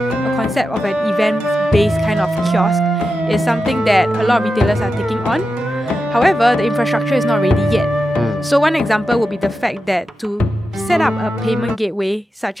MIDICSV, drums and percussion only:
0, 0, Header, 1, 3, 480
1, 0, Start_track
1, 0, Tempo, 643087
1, 1289, Time_signature, 9, 3, 24, 8
1, 8788, End_track
2, 0, Start_track
2, 0, Title_t, "Darbuka"
2, 76, Note_on_c, 9, 63, 72
2, 150, Note_off_c, 9, 63, 0
2, 329, Note_on_c, 9, 63, 68
2, 404, Note_off_c, 9, 63, 0
2, 573, Note_on_c, 9, 63, 77
2, 648, Note_off_c, 9, 63, 0
2, 1281, Note_on_c, 9, 64, 75
2, 1356, Note_off_c, 9, 64, 0
2, 1759, Note_on_c, 9, 63, 67
2, 1833, Note_off_c, 9, 63, 0
2, 2238, Note_on_c, 9, 63, 67
2, 2313, Note_off_c, 9, 63, 0
2, 2472, Note_on_c, 9, 63, 67
2, 2547, Note_off_c, 9, 63, 0
2, 2724, Note_on_c, 9, 63, 69
2, 2798, Note_off_c, 9, 63, 0
2, 3441, Note_on_c, 9, 64, 90
2, 3515, Note_off_c, 9, 64, 0
2, 3930, Note_on_c, 9, 63, 71
2, 4004, Note_off_c, 9, 63, 0
2, 4401, Note_on_c, 9, 63, 62
2, 4476, Note_off_c, 9, 63, 0
2, 4641, Note_on_c, 9, 63, 69
2, 4716, Note_off_c, 9, 63, 0
2, 4881, Note_on_c, 9, 63, 70
2, 4955, Note_off_c, 9, 63, 0
2, 5603, Note_on_c, 9, 64, 91
2, 5678, Note_off_c, 9, 64, 0
2, 5847, Note_on_c, 9, 62, 26
2, 5922, Note_off_c, 9, 62, 0
2, 6088, Note_on_c, 9, 63, 65
2, 6163, Note_off_c, 9, 63, 0
2, 6323, Note_on_c, 9, 62, 25
2, 6397, Note_off_c, 9, 62, 0
2, 6442, Note_on_c, 9, 62, 27
2, 6517, Note_off_c, 9, 62, 0
2, 6556, Note_on_c, 9, 63, 61
2, 6631, Note_off_c, 9, 63, 0
2, 6795, Note_on_c, 9, 63, 61
2, 6870, Note_off_c, 9, 63, 0
2, 7040, Note_on_c, 9, 63, 60
2, 7114, Note_off_c, 9, 63, 0
2, 7289, Note_on_c, 9, 63, 59
2, 7363, Note_off_c, 9, 63, 0
2, 7405, Note_on_c, 9, 62, 60
2, 7479, Note_off_c, 9, 62, 0
2, 7527, Note_on_c, 9, 63, 74
2, 7602, Note_off_c, 9, 63, 0
2, 7647, Note_on_c, 9, 62, 90
2, 7722, Note_off_c, 9, 62, 0
2, 7762, Note_on_c, 9, 64, 78
2, 7836, Note_off_c, 9, 64, 0
2, 8250, Note_on_c, 9, 63, 66
2, 8325, Note_off_c, 9, 63, 0
2, 8730, Note_on_c, 9, 63, 64
2, 8788, Note_off_c, 9, 63, 0
2, 8788, End_track
3, 0, Start_track
3, 0, Title_t, "Frame drum"
3, 92, Note_on_c, 9, 64, 62
3, 167, Note_off_c, 9, 64, 0
3, 330, Note_on_c, 9, 64, 70
3, 405, Note_off_c, 9, 64, 0
3, 567, Note_on_c, 9, 64, 64
3, 642, Note_off_c, 9, 64, 0
3, 1291, Note_on_c, 9, 64, 86
3, 1366, Note_off_c, 9, 64, 0
3, 1775, Note_on_c, 9, 64, 67
3, 1850, Note_off_c, 9, 64, 0
3, 2248, Note_on_c, 9, 64, 73
3, 2323, Note_off_c, 9, 64, 0
3, 2487, Note_on_c, 9, 64, 71
3, 2561, Note_off_c, 9, 64, 0
3, 2730, Note_on_c, 9, 64, 82
3, 2805, Note_off_c, 9, 64, 0
3, 3440, Note_on_c, 9, 64, 98
3, 3515, Note_off_c, 9, 64, 0
3, 3923, Note_on_c, 9, 64, 77
3, 3997, Note_off_c, 9, 64, 0
3, 4405, Note_on_c, 9, 64, 81
3, 4480, Note_off_c, 9, 64, 0
3, 4640, Note_on_c, 9, 64, 86
3, 4715, Note_off_c, 9, 64, 0
3, 4883, Note_on_c, 9, 64, 78
3, 4958, Note_off_c, 9, 64, 0
3, 5603, Note_on_c, 9, 64, 97
3, 5678, Note_off_c, 9, 64, 0
3, 6086, Note_on_c, 9, 64, 77
3, 6161, Note_off_c, 9, 64, 0
3, 6565, Note_on_c, 9, 64, 77
3, 6640, Note_off_c, 9, 64, 0
3, 6804, Note_on_c, 9, 64, 76
3, 6878, Note_off_c, 9, 64, 0
3, 7039, Note_on_c, 9, 64, 77
3, 7114, Note_off_c, 9, 64, 0
3, 7764, Note_on_c, 9, 64, 92
3, 7838, Note_off_c, 9, 64, 0
3, 8247, Note_on_c, 9, 64, 49
3, 8322, Note_off_c, 9, 64, 0
3, 8721, Note_on_c, 9, 64, 64
3, 8788, Note_off_c, 9, 64, 0
3, 8788, End_track
0, 0, End_of_file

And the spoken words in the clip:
a concept of an event based kind of kiosk, is something that a lot of retailers are taking on. However, the infrastructure is not ready yet. Hmm. So one example would be the fact that to set up a payment gateway such